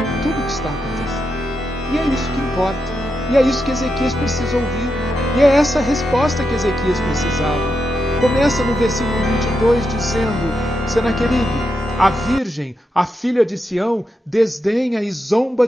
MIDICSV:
0, 0, Header, 1, 2, 480
1, 0, Start_track
1, 0, Tempo, 1025641
1, 20, Time_signature, 4, 2, 24, 8
1, 1459, Tempo, 1008403
1, 3379, Tempo, 1039861
1, 4819, Tempo, 1084991
1, 5753, End_track
2, 0, Start_track
2, 0, Title_t, "Pipe organ"
2, 0, Program_c, 0, 19
2, 19, Note_on_c, 0, 40, 64
2, 20, Note_on_c, 0, 28, 66
2, 20, Note_on_c, 0, 79, 105
2, 140, Note_on_c, 0, 67, 54
2, 249, Note_off_c, 0, 67, 0
2, 259, Note_on_c, 0, 59, 55
2, 368, Note_off_c, 0, 59, 0
2, 378, Note_on_c, 0, 57, 46
2, 482, Note_off_c, 0, 57, 0
2, 488, Note_off_c, 0, 79, 0
2, 496, Note_on_c, 0, 59, 53
2, 496, Note_on_c, 0, 76, 90
2, 606, Note_off_c, 0, 59, 0
2, 610, Note_on_c, 0, 67, 54
2, 723, Note_off_c, 0, 67, 0
2, 734, Note_on_c, 0, 59, 50
2, 845, Note_off_c, 0, 59, 0
2, 859, Note_on_c, 0, 67, 55
2, 966, Note_off_c, 0, 76, 0
2, 969, Note_off_c, 0, 67, 0
2, 982, Note_on_c, 0, 47, 50
2, 984, Note_on_c, 0, 76, 102
2, 1090, Note_off_c, 0, 47, 0
2, 1110, Note_on_c, 0, 67, 52
2, 1214, Note_off_c, 0, 67, 0
2, 1225, Note_on_c, 0, 59, 62
2, 1330, Note_off_c, 0, 59, 0
2, 1342, Note_on_c, 0, 57, 54
2, 1442, Note_off_c, 0, 57, 0
2, 1457, Note_on_c, 0, 59, 65
2, 1564, Note_off_c, 0, 59, 0
2, 1577, Note_on_c, 0, 67, 64
2, 1684, Note_off_c, 0, 67, 0
2, 1704, Note_on_c, 0, 59, 63
2, 1808, Note_off_c, 0, 59, 0
2, 1818, Note_on_c, 0, 67, 64
2, 1917, Note_off_c, 0, 40, 0
2, 1917, Note_off_c, 0, 76, 0
2, 1918, Note_off_c, 0, 28, 0
2, 1919, Note_off_c, 0, 67, 0
2, 1941, Note_on_c, 0, 28, 78
2, 1941, Note_on_c, 0, 71, 102
2, 1944, Note_on_c, 0, 40, 78
2, 2061, Note_on_c, 0, 66, 67
2, 2166, Note_off_c, 0, 66, 0
2, 2183, Note_on_c, 0, 59, 63
2, 2287, Note_off_c, 0, 59, 0
2, 2303, Note_on_c, 0, 57, 50
2, 2402, Note_off_c, 0, 57, 0
2, 2404, Note_off_c, 0, 71, 0
2, 2428, Note_on_c, 0, 59, 68
2, 2431, Note_on_c, 0, 72, 113
2, 2531, Note_off_c, 0, 59, 0
2, 2541, Note_on_c, 0, 66, 75
2, 2647, Note_off_c, 0, 66, 0
2, 2660, Note_on_c, 0, 59, 57
2, 2766, Note_off_c, 0, 59, 0
2, 2782, Note_on_c, 0, 66, 67
2, 2881, Note_off_c, 0, 28, 0
2, 2882, Note_off_c, 0, 40, 0
2, 2882, Note_off_c, 0, 66, 0
2, 2890, Note_off_c, 0, 72, 0
2, 2896, Note_on_c, 0, 71, 100
2, 2897, Note_on_c, 0, 28, 79
2, 2898, Note_on_c, 0, 40, 81
2, 3013, Note_on_c, 0, 67, 66
2, 3122, Note_off_c, 0, 67, 0
2, 3138, Note_on_c, 0, 59, 71
2, 3245, Note_off_c, 0, 59, 0
2, 3253, Note_on_c, 0, 57, 67
2, 3358, Note_off_c, 0, 57, 0
2, 3363, Note_off_c, 0, 71, 0
2, 3378, Note_on_c, 0, 59, 73
2, 3381, Note_on_c, 0, 71, 117
2, 3485, Note_off_c, 0, 59, 0
2, 3500, Note_on_c, 0, 67, 78
2, 3609, Note_off_c, 0, 67, 0
2, 3625, Note_on_c, 0, 59, 71
2, 3734, Note_off_c, 0, 59, 0
2, 3746, Note_on_c, 0, 67, 71
2, 3849, Note_off_c, 0, 28, 0
2, 3849, Note_off_c, 0, 40, 0
2, 3849, Note_off_c, 0, 67, 0
2, 3854, Note_off_c, 0, 71, 0
2, 3866, Note_on_c, 0, 83, 127
2, 3867, Note_on_c, 0, 38, 78
2, 3869, Note_on_c, 0, 26, 85
2, 3985, Note_on_c, 0, 65, 68
2, 4093, Note_off_c, 0, 65, 0
2, 4108, Note_on_c, 0, 59, 68
2, 4213, Note_off_c, 0, 59, 0
2, 4223, Note_on_c, 0, 57, 55
2, 4324, Note_off_c, 0, 57, 0
2, 4327, Note_off_c, 0, 83, 0
2, 4337, Note_on_c, 0, 59, 67
2, 4338, Note_on_c, 0, 79, 118
2, 4444, Note_off_c, 0, 59, 0
2, 4449, Note_on_c, 0, 65, 71
2, 4559, Note_off_c, 0, 65, 0
2, 4569, Note_on_c, 0, 59, 55
2, 4679, Note_off_c, 0, 59, 0
2, 4690, Note_on_c, 0, 65, 64
2, 4800, Note_off_c, 0, 65, 0
2, 4801, Note_off_c, 0, 79, 0
2, 4802, Note_off_c, 0, 26, 0
2, 4802, Note_off_c, 0, 38, 0
2, 4810, Note_on_c, 0, 77, 91
2, 4811, Note_on_c, 0, 26, 60
2, 4811, Note_on_c, 0, 38, 59
2, 4930, Note_on_c, 0, 59, 61
2, 5037, Note_off_c, 0, 59, 0
2, 5047, Note_on_c, 0, 53, 61
2, 5155, Note_off_c, 0, 53, 0
2, 5159, Note_on_c, 0, 52, 51
2, 5266, Note_off_c, 0, 52, 0
2, 5266, Note_off_c, 0, 77, 0
2, 5275, Note_on_c, 0, 59, 52
2, 5275, Note_on_c, 0, 77, 99
2, 5389, Note_off_c, 0, 59, 0
2, 5401, Note_on_c, 0, 65, 57
2, 5514, Note_off_c, 0, 65, 0
2, 5528, Note_on_c, 0, 59, 57
2, 5639, Note_off_c, 0, 59, 0
2, 5652, Note_on_c, 0, 65, 52
2, 5753, Note_off_c, 0, 26, 0
2, 5753, Note_off_c, 0, 38, 0
2, 5753, Note_off_c, 0, 65, 0
2, 5753, Note_off_c, 0, 77, 0
2, 5753, End_track
0, 0, End_of_file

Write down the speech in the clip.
tudo o que está acontecendo. E é isso que importa. E é isso que Ezequias precisa ouvir. E é essa resposta que Ezequias precisava. Começa no versículo 22 dizendo: Senaqueribe, a virgem, a filha de Sião, desdenha e zomba